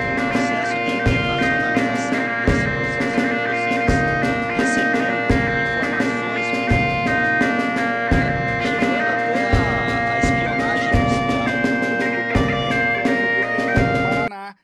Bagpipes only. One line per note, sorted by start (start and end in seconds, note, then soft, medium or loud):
0.00 14.28 A#2 medium
0.00 2.13 A#3 medium
0.00 0.18 C4 medium
0.18 0.31 D4 medium
0.31 0.35 F4 loud
0.35 0.64 D4 loud
0.64 0.70 G4 medium
0.70 0.99 F4 medium
0.99 1.06 G4 medium
1.06 1.38 F4 loud
1.38 1.75 D#4 medium
1.38 1.42 G4 medium
1.75 2.13 D4 loud
1.75 1.78 F4 loud
2.13 2.19 A#3 medium
2.19 2.27 C4 medium
2.27 2.44 A#3 medium
2.44 2.66 A#3 loud
2.44 2.48 C4 loud
2.66 3.01 C4 medium
3.01 3.14 D4 medium
3.14 3.24 D4 loud
3.14 3.17 F4 loud
3.24 3.31 C4 medium
3.31 3.46 D4 loud
3.46 3.52 G4 medium
3.52 3.77 F4 medium
3.77 3.87 F4 medium
3.77 3.80 G4 medium
3.87 4.22 D#4 loud
4.22 4.50 D4 loud
4.50 4.58 F4 medium
4.58 4.93 D#4 loud
4.93 5.00 D4 medium
5.00 5.09 D#4 medium
5.09 5.30 D4 medium
5.30 5.47 A#3 loud
5.47 5.83 C4 medium
5.83 5.93 D4 medium
5.93 6.01 D#4 medium
6.01 6.36 D4 loud
6.36 6.67 F4 loud
6.67 7.07 F4 loud
6.67 6.71 G4 loud
7.07 7.42 D#4 loud
7.42 7.78 D4 loud
7.78 8.08 A#3 medium
8.08 8.12 C4 loud
8.12 8.22 A#3 loud
8.22 8.28 D4 medium
8.28 8.60 C4 medium
8.60 8.65 F4 medium
8.65 8.79 D4 medium
8.79 9.00 D4 loud
8.79 8.82 F4 loud
9.00 9.16 D#4 medium
9.16 9.27 C4 medium
9.27 9.35 C4 medium
9.35 10.46 A#3 medium
10.46 10.51 G5 medium
10.51 10.59 F5 medium
10.59 10.82 D#5 medium
10.82 10.86 F5 medium
10.86 10.94 D#5 medium
10.94 11.47 D5 loud
11.47 12.01 C5 medium
12.01 12.06 A#4 medium
12.06 12.13 C5 medium
12.13 12.31 A#4 medium
12.31 12.49 D5 loud
12.31 12.35 F5 loud
12.49 12.71 D5 loud
12.49 12.53 F5 loud
12.71 12.95 C5 loud
12.95 13.06 C5 medium
12.95 12.98 D5 medium
13.06 13.43 A#4 loud
13.43 13.68 D#5 medium
13.68 13.78 G5 medium
13.78 14.27 F5 loud